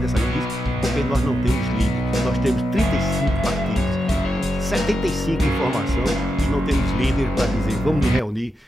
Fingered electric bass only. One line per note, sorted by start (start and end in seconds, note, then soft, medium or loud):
0.00 0.18 B1 medium
0.17 0.42 B2 medium
0.66 1.04 B1 medium
1.15 1.40 B1 medium
1.48 1.73 B1 medium
1.80 2.56 B1 medium
2.79 3.17 F#1 medium
3.27 3.65 F#1 medium
3.77 4.02 F#2 medium
4.09 4.35 F#1 medium
4.43 5.41 F#1 medium
5.40 5.66 F#2 medium
5.89 6.27 F#1 medium
6.38 6.64 F#1 medium
6.71 6.97 F#1 medium
7.04 7.33 F#1 medium
7.38 7.67 G#1 medium
7.70 7.99 A#1 medium
8.03 8.19 B1 medium